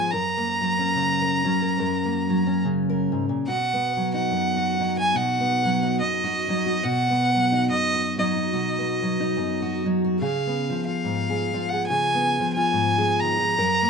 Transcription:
Already playing: steel-string acoustic guitar F3, fiddle G#5
0.11 steel-string acoustic guitar F#2 A#4, fiddle A#5
0.37 steel-string acoustic guitar A#3
0.61 steel-string acoustic guitar F#3
0.79 steel-string acoustic guitar C#4
0.95 steel-string acoustic guitar C#3
1.21 steel-string acoustic guitar A#4
1.45 steel-string acoustic guitar F#3 C#4
1.62 steel-string acoustic guitar A#4
1.79 steel-string acoustic guitar F#2 A#4
2.05 steel-string acoustic guitar A#3
2.30 steel-string acoustic guitar F#3
2.47 steel-string acoustic guitar C#4
2.65 steel-string acoustic guitar C#3
2.90 steel-string acoustic guitar A#4
3.12 steel-string acoustic guitar G#2
3.29 steel-string acoustic guitar A#2
3.47 steel-string acoustic guitar B2 F#4, fiddle F#5
3.74 steel-string acoustic guitar B3
3.97 steel-string acoustic guitar F#3
4.14 steel-string acoustic guitar D#4, fiddle F#5
4.30 steel-string acoustic guitar F#2
4.56 steel-string acoustic guitar F#4
4.80 steel-string acoustic guitar F#3 D#4
4.97 steel-string acoustic guitar F#4, fiddle G#5
5.14 steel-string acoustic guitar B2 F#4, fiddle F#5
5.41 steel-string acoustic guitar B3
5.65 steel-string acoustic guitar F#3
5.83 steel-string acoustic guitar D#4
6.00 steel-string acoustic guitar F#2, fiddle D#5
6.24 steel-string acoustic guitar F#4
6.49 steel-string acoustic guitar F#3 D#4
6.66 steel-string acoustic guitar F#4
6.83 steel-string acoustic guitar B2 F#4, fiddle F#5
7.10 steel-string acoustic guitar B3
7.35 steel-string acoustic guitar F#3
7.52 steel-string acoustic guitar D#4
7.70 steel-string acoustic guitar F#2, fiddle D#5
7.95 steel-string acoustic guitar F#4
8.18 steel-string acoustic guitar F#3 D#4, fiddle D#5
8.36 steel-string acoustic guitar F#4
8.53 steel-string acoustic guitar B2 F#4
8.79 steel-string acoustic guitar B3
9.02 steel-string acoustic guitar F#3
9.20 steel-string acoustic guitar D#4
9.37 steel-string acoustic guitar F#2
9.62 steel-string acoustic guitar F#4
9.86 steel-string acoustic guitar F#3 D#4
10.04 steel-string acoustic guitar F#4
10.20 steel-string acoustic guitar C#3 G#4, fiddle F5
10.47 steel-string acoustic guitar B3
10.70 steel-string acoustic guitar F3
10.87 steel-string acoustic guitar F4, fiddle F5
11.04 steel-string acoustic guitar G#2
11.30 steel-string acoustic guitar G#4
11.53 steel-string acoustic guitar F3 F4
11.69 fiddle F#5
11.73 steel-string acoustic guitar G#4
11.87 steel-string acoustic guitar C#3 G#4, fiddle G#5
12.15 steel-string acoustic guitar B3
12.40 steel-string acoustic guitar F3
12.53 steel-string acoustic guitar F4, fiddle G#5
12.73 steel-string acoustic guitar G#2
12.98 steel-string acoustic guitar G#4
13.21 steel-string acoustic guitar D#3, fiddle A#5
13.40 steel-string acoustic guitar F3
13.58 steel-string acoustic guitar F#2 A#4
13.82 steel-string acoustic guitar A#3

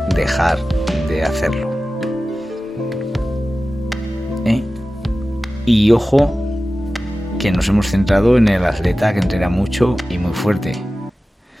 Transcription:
Already playing: fm electric piano D3 A#3 C4 F#4 F5, analog synth pad F#3 A#3, soft synth lead E5
0.10 808-style bass C2, fm electric piano C3 A3 E4 D5, analog synth pad C3 A3 D4 E4, synth bell G4, kick, closed hi-hat
0.49 soft synth lead C5, closed hi-hat
0.70 808-style bass C2, fm electric piano C3 A3 E4 D5, kick
0.87 soft synth lead D5, snare, closed hi-hat
1.25 synth bell G4, soft synth lead D5, closed hi-hat
1.46 fm electric piano C3 A3 E4 D5, soft synth lead C5
2.00 fm electric piano C3 A3 E4 D5, synth bell E4
2.28 synth bell G4
2.50 synth bell A4
2.76 fm electric piano C3 A3 E4 C5
3.14 808-style bass C2, fm electric piano C3 A3 E4 C5, analog synth pad C3 G3 A3 E4, kick
3.92 finger snap
4.28 fm electric piano C3 A3 E4 C5
5.04 808-style bass C2, fm electric piano C3 A3 E4 C5, kick
5.44 finger snap
6.17 808-style bass B1, analog synth pad E3 G#3 D4, fm electric piano G#3 D4 D#4, kick
6.28 fm electric piano E4
6.96 finger snap
7.31 fm electric piano G#3 D4 E4
7.55 808-style bass B1, kick
7.72 fm electric piano F#4
8.09 808-style bass A#1, fm electric piano C4 G#4 E5, kick
8.31 fm electric piano E4 C5
8.46 analog synth pad C#3 A#3, fm electric piano F5, finger snap
8.70 fm electric piano G5
8.84 fm electric piano A#2 G#3 C4 C#4 D#4 G#5, 808-style bass A#2, kick
9.22 808-style bass C2, fm electric piano C3 G3 B3 D4 E4, analog synth pad C3 G3 B3 D4 E4, kick, closed hi-hat
9.98 finger snap, closed hi-hat
10.35 fm electric piano C3 G3 B3 D4 F#4, closed hi-hat
10.74 closed hi-hat

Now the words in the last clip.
dejar de hacerlo. ¿Eh? Y ojo que nos hemos centrado en el atleta que entrena mucho y muy fuerte,